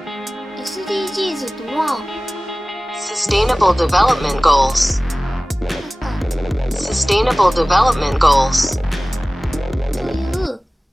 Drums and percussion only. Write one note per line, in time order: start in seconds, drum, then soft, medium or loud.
0.27 closed hi-hat medium
0.67 closed hi-hat medium
1.07 closed hi-hat medium
1.48 closed hi-hat medium
1.88 closed hi-hat medium
2.28 closed hi-hat medium
3.29 kick loud
3.29 crash loud
3.49 closed hi-hat medium
3.89 kick loud
3.89 closed hi-hat medium
4.09 snare loud
4.09 clap medium
4.30 closed hi-hat medium
4.70 closed hi-hat medium
4.90 kick loud
5.10 closed hi-hat medium
5.50 kick loud
5.50 closed hi-hat medium
5.70 snare loud
5.70 clap medium
5.91 closed hi-hat medium
6.21 kick loud
6.31 closed hi-hat medium
6.51 kick loud
6.71 closed hi-hat medium
7.11 kick loud
7.11 closed hi-hat medium
7.32 snare loud
7.32 clap medium
7.52 closed hi-hat medium
7.92 closed hi-hat medium
8.12 kick loud
8.32 closed hi-hat medium
8.72 kick loud
8.72 closed hi-hat medium
8.93 snare loud
8.93 clap medium
9.13 closed hi-hat medium
9.23 kick medium
9.44 kick loud
9.53 closed hi-hat medium
9.73 kick loud
9.93 closed hi-hat medium
10.34 kick loud
10.34 closed hi-hat medium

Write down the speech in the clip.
？SDGs とは Sustainable Development Goals. もう一回 Sustainable Development Goals. という